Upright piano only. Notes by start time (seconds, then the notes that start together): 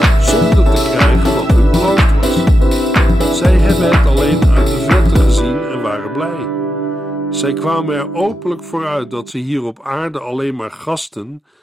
0.28 D4 E4 G#4 B4
0.66 C#4 E4 G4 A4
1.01 C#4 E4 G4 A4
1.25 C#4 E4 G4 A4
1.50 D4 E4 G4 B4
1.88 D4 E4 G4 D5
2.23 C4 E4 G4 B4
2.61 C4 E4 G4 B4
2.96 C4 E4 G4 B4
3.20 D4 E4 G#4 B4
3.45 D4 E4 G#4 B4
3.83 D4 E4 G#4 D5
4.18 D4 E4 G#4 B4
4.56 C#4 E4 G4 A4
4.91 C#4 G4 A4
5.15 D4 E4 G4 B4